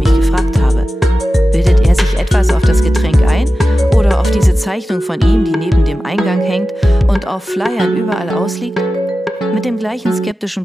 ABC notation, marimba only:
X:1
M:4/4
L:1/16
Q:"Swing 16ths" 1/4=93
K:F#m
V:1 name="Marimba"
E2 z A z2 ^A c A z =A z3 F z | F2 z A z2 B c B z A z3 F z | E2 z G z2 B c B z G z3 F z | F2 z A z2 B c B z A z3 F z |]